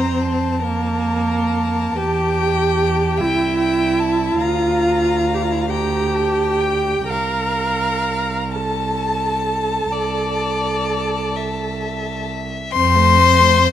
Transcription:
0.00 1.95 F2 soft
0.00 0.65 C4 medium
0.00 0.62 C5 medium
0.00 0.24 A#5 soft
0.22 3.19 A5 soft
0.62 1.98 A#3 medium
0.62 1.98 A#4 soft
1.97 3.21 E2 soft
1.97 3.22 G4 medium
1.97 3.19 G5 medium
3.18 4.40 C2 soft
3.18 4.42 E4 medium
3.18 4.39 E5 medium
3.18 3.58 G5 medium
3.58 4.01 G5 soft
4.00 4.42 A5 soft
4.39 7.05 D2 medium
4.39 5.36 F4 medium
4.39 5.71 F5 medium
4.39 5.68 A#5 soft
5.34 5.44 G4 medium
5.42 5.53 F4 medium
5.52 5.63 E4 soft
5.61 5.70 F4 soft
5.69 7.06 G4 medium
5.69 7.07 G5 medium
5.69 6.17 A#5 soft
6.15 6.62 A5 soft
6.60 7.11 G5 soft
7.07 9.90 C2 soft
7.07 8.56 A#4 medium
7.07 8.45 F5 soft
7.07 8.53 A#5 medium
8.52 12.30 A4 soft
8.52 12.29 A5 soft
8.52 9.94 A5 medium
9.92 12.50 C2 soft
9.92 11.37 D5 medium
11.35 12.74 E5 soft
12.72 13.72 F2 medium
12.72 12.98 C4 medium
12.72 13.72 C5 loud
12.72 13.72 C6 loud
12.96 13.19 A3 medium
13.17 13.41 C4 medium
13.40 13.61 A3 medium
13.63 13.72 C4 medium

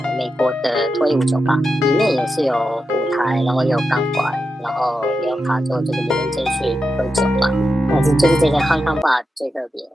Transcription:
0.04 0.27 F5 medium
0.39 0.62 D#5 medium
0.75 0.98 G#4 medium
0.75 0.98 A#4 medium
0.94 1.16 F4 medium
1.10 1.34 C3 medium
1.10 1.34 C4 medium
1.46 1.69 D#3 medium
1.46 1.70 D#4 medium
1.64 1.78 G#5 medium
1.82 2.05 G#4 medium
1.99 2.13 D#6 medium
2.18 2.41 G5 medium
2.54 2.77 F5 soft
2.89 3.12 G#4 medium
2.89 3.12 C5 medium
3.07 3.30 F4 soft
3.25 3.48 C3 soft
3.25 3.48 C4 medium
3.59 3.83 D#3 soft
3.59 3.84 D#4 soft
3.78 3.91 G#5 soft
3.96 4.19 G#4 medium
4.14 4.27 D#6 soft
4.33 4.55 G5 soft
4.68 4.91 F5 soft
5.03 5.26 G#4 medium
5.03 5.27 C5 medium
5.21 5.44 F4 soft
5.38 5.62 C3 soft
5.38 5.62 C4 soft
5.74 5.98 D#3 soft
5.74 5.98 D#4 soft
5.93 6.06 G#5 soft
6.10 9.02 C2 medium
6.10 6.34 A#4 medium
6.10 6.24 C6 medium
6.46 6.69 G5 medium
6.46 6.59 D#6 medium
6.64 6.87 A#4 medium
6.82 7.05 D#5 medium
7.17 7.40 G3 medium
7.17 7.41 A#4 medium
7.35 7.59 C5 medium
7.53 7.76 C3 soft
7.53 7.76 D#4 medium
7.71 7.94 C4 soft
7.89 8.12 D3 medium
7.89 8.12 G4 soft
8.07 8.30 D4 medium
8.24 8.48 A#4 medium
8.24 8.38 C6 medium
8.60 8.84 G5 soft
8.60 8.73 D#6 medium
8.78 9.01 A#4 medium
8.96 9.02 D#5 medium

